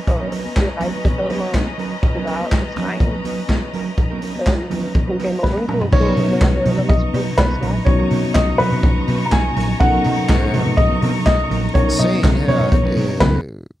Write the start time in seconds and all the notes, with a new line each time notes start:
Already playing: C#4 B4 D#5 A#5
0.07 muted clean electric guitar stroke, kick, closed hi-hat, muted conga
0.20 F#3 C#4 D#4 A#4, high conga
0.31 F#3 C#4 D#4 A#4, open hi-hat
0.44 muted clean electric guitar stroke, high conga
0.55 muted clean electric guitar stroke, kick, snare, clap, closed hi-hat
0.68 muted clean electric guitar stroke
0.79 F#3 C#4 D#4 B4, open hi-hat, high conga, low conga
0.93 F#3 C#4 D#4 B4
1.04 muted clean electric guitar stroke, kick, closed hi-hat, muted conga, high conga, low conga
1.17 F#3 C#4 D#4 B4, muted conga
1.28 F#3 C#4 D#4 B4, open hi-hat, high conga
1.42 muted clean electric guitar stroke
1.52 muted clean electric guitar stroke, kick, snare, clap, closed hi-hat, muted conga, high conga
1.67 muted clean electric guitar stroke, muted conga
1.78 F#3 C#4 D#4 A#4, open hi-hat
1.91 muted clean electric guitar stroke
2.02 muted clean electric guitar stroke, kick, closed hi-hat, muted conga
2.15 F#3 C#4 D#4 A#4, muted conga, high conga
2.27 F#3 C#4 D#4 A#4, open hi-hat
2.40 muted clean electric guitar stroke, high conga
2.52 muted clean electric guitar stroke, kick, snare, clap, closed hi-hat
2.65 muted clean electric guitar stroke, muted conga
2.76 F#3 C#4 D#4 B4, open hi-hat, high conga, low conga
2.89 F#3 C#4 D#4 B4
3.00 kick, closed hi-hat, muted conga, high conga, low conga
3.13 F#3 C#4 D#4 B4, muted conga
3.24 F#3 C#4 D#4 B4, open hi-hat, high conga
3.38 muted clean electric guitar stroke
3.48 muted clean electric guitar stroke, kick, snare, clap, closed hi-hat, high conga
3.63 muted clean electric guitar stroke, muted conga
3.73 F#3 C#4 D#4 A#4, open hi-hat
3.87 muted clean electric guitar stroke
3.97 muted clean electric guitar stroke, kick, closed hi-hat, muted conga, low conga
4.10 F#3 C#4 D#4 A#4, muted conga, high conga
4.22 F#3 C#4 D#4 A#4, open hi-hat
4.35 muted clean electric guitar stroke, high conga
4.46 muted clean electric guitar stroke, kick, snare, clap, closed hi-hat
4.59 muted clean electric guitar stroke, muted conga
4.70 F#3 C#4 D#4 B4, open hi-hat, high conga, low conga
4.83 F#3 C#4 D#4 B4
4.95 muted clean electric guitar stroke, kick, closed hi-hat, muted conga, high conga, low conga
5.07 F#3 C#4 D#4 B4
5.18 F#3 C#4 D#4 B4, open hi-hat, high conga
5.31 muted clean electric guitar stroke
5.43 B4, muted clean electric guitar stroke, kick, snare, muted conga, high conga
5.56 muted clean electric guitar stroke, high tom
5.67 F#3 C#4 D#4 A#4 B4, mid tom
5.81 muted clean electric guitar stroke, floor tom
5.91 B1 F#3 B3 C#4 D#4 B4 C#5 D#5 A#5 C#6, muted clean electric guitar stroke, kick, crash, muted conga, low conga
6.04 F#3 C#4 D#4 A#4, high conga
6.17 B2 F#3 C#4 D#4 A#4, open hi-hat
6.29 muted clean electric guitar stroke, high conga
6.41 B1, kick, snare, clap, closed hi-hat
6.53 muted clean electric guitar stroke, muted conga
6.65 B2 F#3 C#4 D#4 B4, open hi-hat, high conga, low conga
6.78 B2 F#3 C#4 D#4 B4
6.89 B1 D#5, kick, closed hi-hat, muted conga, high conga, low conga
7.02 muted clean electric guitar stroke, muted conga
7.13 B2 F#3 C#4 D#4 B4, open hi-hat, high conga
7.26 muted clean electric guitar stroke
7.37 B1 B4, muted clean electric guitar stroke, kick, snare, clap, closed hi-hat, muted conga, high conga
7.50 muted clean electric guitar stroke, muted conga
7.61 A#1 F#3 C#4 D#4 A#4, open hi-hat
7.74 muted clean electric guitar stroke
7.85 B1 F#3 B3 C#4 D#4 F#4 C#5, muted clean electric guitar stroke, kick, closed hi-hat, muted conga, low conga
7.98 F#3 C#4 D#4 A#4, muted conga, high conga
8.10 B2 F#3 C#4 D#4 A#4, open hi-hat
8.23 muted clean electric guitar stroke, high conga
8.34 B1 D#5, kick, snare, clap, closed hi-hat, muted conga
8.48 muted clean electric guitar stroke
8.58 B2 F#3 C#4 D#4 B4, open hi-hat, high conga, low conga
8.71 B2 F#3 C#4 D#4 B4
8.83 B1, kick, closed hi-hat, high conga, low conga
8.96 F#3 C#4 D#4 B4, muted conga
9.07 B2 F#3 C#4 D#4 B4, open hi-hat, high conga
9.21 muted clean electric guitar stroke
9.26 A#5
9.31 B1 G#5, muted clean electric guitar stroke, kick, snare, clap, closed hi-hat, high conga
9.45 muted clean electric guitar stroke
9.56 A#1 F#3 C#4 D#4 A#4, open hi-hat
9.69 muted clean electric guitar stroke
9.79 B1 F#3 B3 C#4 D#4 A4 F#5, muted clean electric guitar stroke, kick, closed hi-hat, muted conga, low conga
9.88 A#4
9.93 F#3 C#4 D#4 A#4, high conga
10.04 B2 F#3 C#4 D#4 A#4, open hi-hat
10.18 muted clean electric guitar stroke, high conga
10.29 B1, kick, snare, clap, closed hi-hat
10.42 muted clean electric guitar stroke, muted conga
10.53 B2 F#3 C#4 D#4 B4, open hi-hat, high conga, low conga
10.66 B2 F#3 C#4 D#4 B4
10.77 B1 D#5, muted clean electric guitar stroke, kick, closed hi-hat, high conga, low conga
10.91 F#3 C#4 D#4 B4
11.01 B2 F#3 C#4 D#4 B4, open hi-hat, high conga
11.15 muted clean electric guitar stroke
11.25 B1 D#5, muted clean electric guitar stroke, kick, snare, clap, closed hi-hat, high conga
11.39 muted clean electric guitar stroke, muted conga
11.50 A#1 F#3 C#4 D#4 A#4, open hi-hat
11.64 muted clean electric guitar stroke
11.74 B1 F#3 B3 C#4 D#4 A#4 C#5, kick, closed hi-hat, muted conga
11.88 F#3 C#4 D#4 A#4, muted conga, high conga
11.99 B2 F#3 C#4 D#4 A#4 D#5, open hi-hat
12.12 muted clean electric guitar stroke, high conga
12.24 B1, muted clean electric guitar stroke, kick, snare, clap, closed hi-hat
12.36 muted clean electric guitar stroke
12.47 B2 F#3 C#4 D#4 B4 C#5, open hi-hat, high conga, low conga
12.60 B2 F#3 C#4 D#4 B4
12.72 B1, muted clean electric guitar stroke, kick, closed hi-hat, muted conga, high conga, low conga
12.84 F#3 C#4 D#4 B4
12.96 B2 F#3 C#4 D#4 B4, open hi-hat, high conga
13.09 muted clean electric guitar stroke
13.20 C#2 F#3 B3 C#4 D#4 A#4 B4, muted clean electric guitar stroke, kick, snare, clap, muted conga, high conga
13.33 muted clean electric guitar stroke, muted conga